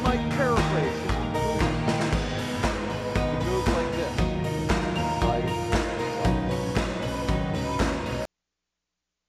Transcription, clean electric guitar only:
\new Staff \with { instrumentName = "Clean electric guitar" } { \time 4/4 \key gis \dorian \tempo 4 = 116 <dis ais'>8 g'8 dis'8 g'8 gis'16 ais'16 dis'8 eis'16 g'16 dis'8 | gis,8 b8 dis'8 b'8 dis'8 b'8 b8 dis'8 | dis8 dis'8 eis'8 ais'8 eis'8 ais'8 dis'8 eis'8 | r8 cis'8 dis'8 b'8 dis'8 b'8 cis'8 dis'8 | }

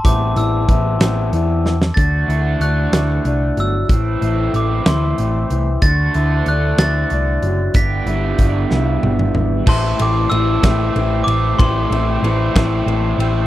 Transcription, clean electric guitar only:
\new Staff \with { instrumentName = "Clean electric guitar" } { \time 6/8 \key a \dorian \tempo 4. = 62 <e b c' e'>8 <e b c' e'>8 <e b c' e'>8 <e b c' e'>8 <e b c' e'>8 r8 | d8 e'8 d'8 e'8 d'8 fis8 | a,8 e'8 c'8 e'8 c'8 e8 | d8 e'8 d'8 e'8 d'8 fis8 |
g,8 e'8 b8 e'8 b8 e8 | <a, e a c' e'>8 <a c' e'>8 <e a c' e'>8 <a, e a c' e'>8 <e a c' e'>4 | <a, e a c' e'>8 <a c' e'>8 <e a c' e'>8 <a, e a c' e'>8 <e a c' e'>4 | }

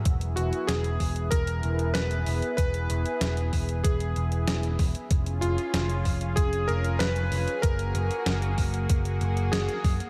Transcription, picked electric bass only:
\new Staff \with { instrumentName = "Picked electric bass" } { \clef bass \time 4/4 \key e \lydian \tempo 4 = 95 e,,8 e,,8 e,,8 e,,8 e,,8 e,,8 e,,8 e,,8 | e,,8 e,,8 e,,8 e,,8 e,,8 e,,8 e,,8 e,,8 | eis,,8 eis,,8 eis,,8 eis,,8 eis,,8 eis,,8 eis,,8 eis,,8 | fis,,8 fis,,8 fis,,8 fis,,8 fis,,8 fis,,8 fis,,8 fis,8 | }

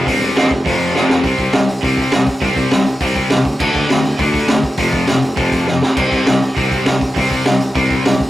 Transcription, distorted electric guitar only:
\new Staff \with { instrumentName = "Distorted electric guitar" } { \clef bass \time 4/4 \key f \lydian \tempo 4 = 203 <c g c'>4 <c g c'>8 r8 <f, c f>4 <f, c f>4 | <c g c'>4 <c g>8 r8 <c g c'>4 <c g>8 r8 | <c g c'>4 <c g>8 r8 <c g c'>4 <c g>8 r8 | <d a d'>4 <d a>8 r8 <d a d'>4 <d a>8 r8 |
<f, c f>4 <f, c>8 r8 <f, c f>4 <f, c>8 r8 | <c g c'>4 <c g>8 r8 <c g c'>4 <c g>8 r8 | <c g c'>4 <c g>8 r8 <c g c'>4 <c g>8 r8 | }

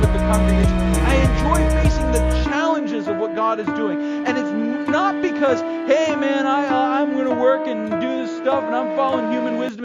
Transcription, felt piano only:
\new Staff \with { instrumentName = "Felt piano" } { \time 4/4 \key e \minor \tempo 4 = 99 dis'4 e'4 dis'4 dis'4 | d'4 e'4 d'4 d'4 | d'4 e'4 d'4 d'4 | dis'4 e'4 dis'4 dis'4 | }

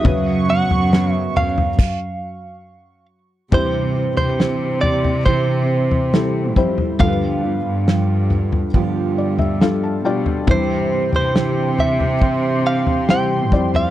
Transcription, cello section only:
\new Staff \with { instrumentName = "Cello section" } { \clef bass \time 4/4 \key fis \mixolydian \tempo 4 = 69 fis,8. fis,8. fis,8 r2 | \key c \major c8. c2~ c8. f,8 | g,8. g,4~ g,16 g,4. b,8 | c8. c2~ c8. f,8 | }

